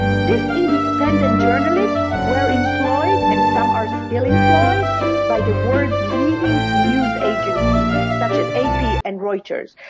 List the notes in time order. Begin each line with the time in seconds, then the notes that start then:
Already playing: G1 G2 A#3 D4 A#4 G5
0.30 A#3 G4
0.49 F5
0.67 A#3 G4 E5
1.03 G1 G2 D5
1.21 E5
1.39 A#3 G4 F5
1.58 E5
1.76 A#3 G4 D5
1.93 F#2 E5
1.99 C4
2.03 D4
2.07 A4 F#5
2.12 F#1 F#2 C4 D4 F#5
2.48 C4 D4
2.65 G5
2.84 C4 D4 A5
3.02 G2
3.06 A#3
3.10 D4
3.15 G4
3.19 G1 G2 A#3
3.55 A#3 D4
3.92 A#3 D4
4.10 G2
4.14 C4
4.19 E4
4.24 G1 A#4 G5
4.28 G2 G5
4.63 C4 E4
4.82 E5
4.99 C4 E4 D5
5.35 G1 G2 C5
5.71 C4 E4
5.91 D5
6.10 C4 E4 C5
6.27 A2
6.32 C4
6.36 F4
6.41 A4 G5
6.45 A1 A2 G5
6.82 C4 F4
7.01 F5
7.20 C4 F4 E5
7.39 A#2
7.43 A#3
7.48 D4
7.53 A#1 G4 D5
7.57 A#2 D5
7.73 E5
7.91 A#3 D4 G4 F5
8.10 E5
8.29 A#3 D4 G4 D5
8.48 C3
8.53 A3
8.57 C4
8.62 F4 A5
8.66 C2 C3 A5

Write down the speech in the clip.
These independent journalists were employed, and some are still employed, by the world's leading news agency, such as AP and Reuters.